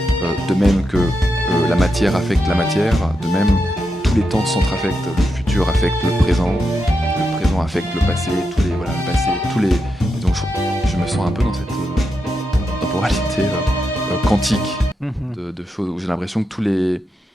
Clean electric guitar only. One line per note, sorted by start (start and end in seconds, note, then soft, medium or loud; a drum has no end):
0.10 muted clean electric guitar stroke soft
0.25 0.37 G4 medium
0.25 0.37 A#4 medium
0.25 0.38 D#5 medium
0.38 0.54 G4 medium
0.38 0.52 A#4 medium
0.38 0.51 D#5 medium
0.52 muted clean electric guitar stroke soft
0.66 muted clean electric guitar stroke soft
0.80 muted clean electric guitar stroke soft
1.08 muted clean electric guitar stroke soft
1.22 muted clean electric guitar stroke soft
1.38 muted clean electric guitar stroke medium
1.51 1.66 F4 loud
1.51 1.66 A4 medium
1.51 1.65 D5 loud
1.66 1.79 F4 medium
1.66 1.79 A4 medium
1.66 1.80 D5 medium
1.80 muted clean electric guitar stroke soft
1.95 2.06 F4 medium
1.95 2.07 A4 medium
1.95 2.08 D5 medium
2.08 2.24 F4 soft
2.08 2.23 A4 medium
2.08 2.22 D5 medium
2.23 muted clean electric guitar stroke soft
2.36 muted clean electric guitar stroke soft
2.51 2.63 G4 medium
2.51 2.64 A#4 medium
2.51 2.64 D5 medium
2.64 2.80 G4 medium
2.64 2.79 A#4 medium
2.64 2.79 D5 medium
2.80 muted clean electric guitar stroke medium
2.92 muted clean electric guitar stroke soft
3.08 muted clean electric guitar stroke soft
3.36 muted clean electric guitar stroke medium
3.49 muted clean electric guitar stroke soft
3.64 muted clean electric guitar stroke soft
3.76 3.92 F4 medium
3.76 3.91 A4 medium
3.76 3.91 D#5 medium
3.92 4.05 F4 medium
3.92 4.05 A4 medium
3.92 4.05 D#5 medium
4.06 muted clean electric guitar stroke soft
4.21 4.34 F4 medium
4.21 4.35 A4 medium
4.21 4.34 D#5 medium
4.34 4.50 G4 medium
4.34 4.48 A#4 medium
4.34 4.48 D#5 medium
4.49 muted clean electric guitar stroke soft
4.62 muted clean electric guitar stroke soft
4.76 4.89 G4 medium
4.76 4.90 A#4 medium
4.76 4.90 D#5 loud
4.91 5.06 G4 medium
4.91 5.05 A#4 medium
4.91 5.04 D#5 medium
5.05 muted clean electric guitar stroke medium
5.19 muted clean electric guitar stroke soft
5.33 muted clean electric guitar stroke soft
5.62 muted clean electric guitar stroke soft
5.74 muted clean electric guitar stroke soft
5.89 muted clean electric guitar stroke soft
6.03 6.18 F4 loud
6.03 6.18 A4 medium
6.03 6.17 D5 loud
6.18 6.30 F4 medium
6.18 6.30 A4 medium
6.18 6.31 D5 medium
6.31 muted clean electric guitar stroke soft
6.46 6.58 F4 medium
6.46 6.59 A4 medium
6.46 6.59 D5 medium
6.59 6.75 F4 medium
6.59 6.74 A4 medium
6.59 6.73 D5 medium
6.75 muted clean electric guitar stroke soft
6.88 muted clean electric guitar stroke medium
7.03 7.14 D#4 medium
7.03 7.15 G4 medium
7.03 7.16 D5 medium
7.16 7.32 D#4 medium
7.16 7.31 G4 medium
7.16 7.30 D5 medium
7.31 muted clean electric guitar stroke soft
7.44 muted clean electric guitar stroke soft
7.59 muted clean electric guitar stroke soft
7.86 muted clean electric guitar stroke soft
8.14 muted clean electric guitar stroke medium
8.27 8.48 F4 medium
8.27 8.42 A4 medium
8.27 8.41 D#5 medium
8.42 muted clean electric guitar stroke medium
8.56 muted clean electric guitar stroke soft
8.71 8.83 F4 medium
8.71 8.84 A4 medium
8.71 8.83 D#5 medium
8.84 9.01 G4 medium
8.84 8.99 A#4 medium
8.84 8.98 D#5 medium
9.00 muted clean electric guitar stroke medium
9.14 muted clean electric guitar stroke soft
9.28 9.41 G4 medium
9.28 9.41 A#4 medium
9.28 9.42 D#5 medium
9.42 9.59 G4 medium
9.42 9.57 A#4 medium
9.42 9.56 D#5 medium
9.57 muted clean electric guitar stroke soft
9.70 muted clean electric guitar stroke soft
9.85 muted clean electric guitar stroke soft
10.14 muted clean electric guitar stroke soft
10.27 muted clean electric guitar stroke soft
10.42 muted clean electric guitar stroke medium
10.54 10.69 F4 medium
10.54 10.69 B4 medium
10.54 10.68 D5 medium
10.70 10.83 F4 soft
10.70 10.83 B4 medium
10.70 10.84 D5 medium
10.84 muted clean electric guitar stroke soft
10.99 11.10 F4 medium
10.99 11.11 B4 medium
10.99 11.11 D5 medium
11.12 11.28 F4 medium
11.12 11.26 B4 medium
11.12 11.26 D5 medium
11.27 muted clean electric guitar stroke soft
11.40 11.61 D#4 medium
11.40 11.54 A#4 medium
11.40 11.53 C5 loud
11.54 muted clean electric guitar stroke soft
11.68 11.83 D#4 medium
11.68 11.83 A#4 medium
11.68 11.82 C5 medium
11.83 11.95 D#4 soft
11.83 11.96 A#4 medium
11.83 11.96 C5 medium
11.97 muted clean electric guitar stroke soft
12.11 muted clean electric guitar stroke soft
12.24 12.40 D#4 medium
12.24 12.39 A#4 medium
12.24 12.38 C5 medium
12.39 12.52 D#4 soft
12.39 12.53 A#4 medium
12.39 12.53 C5 medium
12.54 muted clean electric guitar stroke soft
12.68 12.80 D#4 soft
12.68 12.81 A#4 medium
12.68 12.81 C5 medium
12.81 13.02 D#4 medium
12.81 12.96 A#4 medium
12.81 12.96 C5 loud
12.97 muted clean electric guitar stroke soft
13.10 13.30 D#4 medium
13.10 13.24 A#4 medium
13.10 13.24 C5 medium
13.25 muted clean electric guitar stroke soft
13.38 muted clean electric guitar stroke soft
13.53 13.65 D#4 soft
13.53 13.66 A#4 medium
13.53 13.67 C5 medium
13.66 13.87 D#4 medium
13.66 13.82 A#4 medium
13.66 13.81 C5 medium
13.82 muted clean electric guitar stroke soft
13.95 14.10 D#4 medium
13.95 14.09 A#4 medium
13.95 14.09 C5 medium
14.10 14.22 D#4 medium
14.10 14.23 A#4 medium
14.10 14.23 C5 medium
14.23 muted clean electric guitar stroke soft
14.39 muted clean electric guitar stroke soft
14.52 14.67 D#4 medium
14.52 14.66 A#4 medium
14.52 14.66 C5 loud
14.67 14.78 D#4 medium
14.67 14.79 A#4 medium
14.67 14.79 C5 medium
14.80 muted clean electric guitar stroke soft